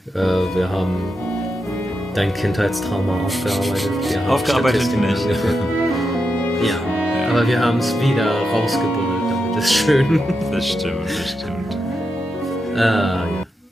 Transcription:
0.20 B1 G#3 B4
0.45 F#2 F#3
0.70 D#4 F#4 B4
0.94 G#3 D#4
1.17 A#1 A#3 F#4
1.42 F#4 C#5
1.65 B1 G#3 G#4
1.90 F#2 F#3
2.14 D#3 F#4 B4
2.37 D#3 D#4
2.60 F#3 D#4 F#4 B4
2.84 F#2 B3
3.08 E2 C#4
3.31 B2 B3
3.56 G#4 B4
3.80 B3 C#4
4.04 D#2 D#4 F#4
4.27 A4 B4
4.51 E2 C#4 E4
4.74 B2 B3
4.97 G#3 G#4 B4
5.21 G#3 B3
5.45 B3 G#4 B4
5.68 B2 E4
5.91 F2 C#4 G#4
6.14 F3 B3
6.38 G#4 C#5
6.60 G#3 C#4
6.84 F#2 D#4 F#4
7.09 F#4 C#5
7.30 G#2 C#4 F4
7.55 F3 B3
7.79 F4 G#4 C#5
8.01 G#3 C#4
8.24 D#4 F4 B4 C#5
8.50 F3
8.72 A#2 C#4 A#4
8.97 A#3
9.21 A#3 F#4 C#5
9.46 F#3
9.69 D#2 G#3 B4
9.95 F#4 B4
10.18 C#2 G#3 C#5
10.43 C#3
10.69 F#3 F#4 A#4
10.93 F#3
11.18 C#2
11.43 F#3 F4 G#4
11.68 F#2 A#3 C#5
11.85 C#3
11.94 D#4
12.00 A#3
12.17 C#4
12.34 F#4
12.42 C#4
12.51 A#4
12.66 B3 F#4
12.82 A#3
12.90 A#3
12.98 C#3
13.13 F#2 F#3 B4
13.29 F#3

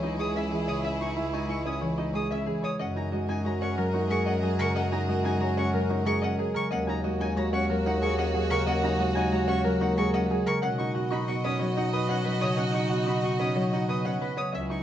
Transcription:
Already playing: C#2 E3 G#3 E4 G#4 C#5 E5 G#5 C#6
0.02 C#4 D#4 D#5
0.19 G#3 G#4 C#5 D#6
0.35 C#4 E5
0.51 E3 G#4
0.67 C#3 C#5 D#6
0.84 C#4 E5
1.01 D#4 C#6
1.17 G#3 E4 E5
1.33 D#4 G#5 C#6
1.49 G#3 E4 D#5 C#6
1.66 C#4 G#5 D#6
1.81 E3 C#5
1.98 C#4 D#4 D#5
2.13 G#3 G#4 C#5 D#6
2.30 C#4 E5
2.46 E3 G#4
2.62 C#3 C#5 D#6
2.79 F#2 C#4 F#4 G#4 A#4 D#5 F#5
2.96 D#4 G#5 A#5
3.12 G#3 F#4 D#5
3.29 C#4 D#4 G#5
3.45 G#3 F#4 C#5 A#5
3.61 C#4 F#5 C#6
3.77 F#3 A#4
3.93 A#3 D#4 C#5
4.09 G#3 G#4 A#4 C#6
4.26 C#4 D#5 F#5
4.42 F#3 G#4
4.59 C#3 A#4 C#6
4.75 C#4 D#5 F#5
4.92 D#4 G#5 A#5
5.08 G#3 F#4 D#5
5.24 C#4 D#4 G#5
5.40 G#3 F#4 C#5 A#5
5.57 C#4 F#5 C#6
5.73 F#3 A#4
5.90 A#3 D#4 C#5
6.05 G#3 G#4 A#4 C#6
6.22 C#4 D#5 F#5
6.39 F#3 G#4
6.54 C#3 A#4 C#6
6.70 D#2 A#3 C#4 F#4 C#5 D#5 F#5
6.87 D#4 G#5 A#5
7.04 G#3 F#4 D#5
7.20 C#4 D#4 G#5
7.36 G#3 F#4 C#5 A#5
7.53 C#4 F#5 C#6
7.70 F#3 A#4
7.86 A#3 D#4 C#5 F#5
8.02 G#3 G#4 A#4 C#6
8.18 C#4 D#5 F#5
8.34 F#3 G#4
8.50 C#3 A#4 C#6
8.66 A#3 C#4 D#5 F#5
8.83 D#4 G#5 A#5
8.99 G#3 F#4 D#5
9.15 C#4 D#4 G#5
9.32 G#3 F#4 C#5 A#5
9.48 C#4 F#5 C#6
9.64 F#3 A#4
9.81 A#3 D#4 C#5 F#5
9.97 G#3 G#4 A#4 C#6
10.14 C#4 D#5 F#5
10.30 F#3 G#4
10.46 C#3 A#4 C#6
10.62 B2 C#4 D#4 F#4 D#5 F#5
10.78 D#4 C#6
10.94 B3 F#4 F#5
11.10 D#4 B5 C#6
11.28 B3 F#4 D#5 C#6
11.44 C#4 B5 D#6
11.59 F#3 C#5
11.77 C#4 D#4 D#5 F#5
11.93 B3 B4 C#5 D#6
12.09 C#4 F#5
12.24 F#3 B4
12.41 C#3 C#5 D#6
12.57 C#4 F#5
12.74 D#4 C#6
12.90 B3 F#4 F#5
13.06 D#4 B5 C#6
13.22 B3 F#4 D#5 C#6
13.39 C#4 B5 D#6
13.55 F#3 C#5
13.72 C#4 D#4 D#5 F#5
13.88 B3 B4 C#5 D#6
14.05 C#4 F#5
14.21 F#3 B4
14.37 C#3 C#5 D#6
14.52 C#2 C#4 E4 G#4 E5
14.70 D#4 C#6

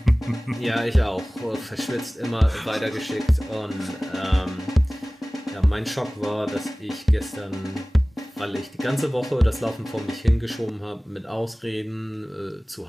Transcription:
0.08 kick
0.21 snare
0.33 snare
0.52 snare
0.64 snare
0.76 snare
0.95 kick
1.17 snare
1.36 snare
1.54 snare
1.79 snare
1.88 snare
1.98 snare
2.23 snare
2.41 kick
2.66 snare
2.76 snare
2.85 snare
2.98 snare
3.09 snare
3.19 snare
3.29 kick
3.40 snare
3.51 snare
3.70 snare
3.79 snare
3.89 snare
4.01 snare
4.13 snare
4.23 snare
4.32 kick, snare
4.46 snare
4.58 snare
4.68 snare
4.76 kick
4.90 snare
5.03 snare
5.22 snare
5.34 snare
5.47 snare
5.64 kick
5.86 snare
6.04 snare
6.22 snare
6.47 snare
6.56 snare
6.65 snare
6.89 snare
7.08 kick
7.21 snare
7.33 snare
7.52 snare
7.64 snare
7.75 snare
7.95 kick
8.17 snare
8.36 snare
8.54 snare
8.79 snare
8.88 snare
8.98 snare
9.22 snare
9.41 kick
9.54 snare
9.66 snare
9.85 snare
9.96 snare
10.08 snare
10.28 kick
10.50 snare

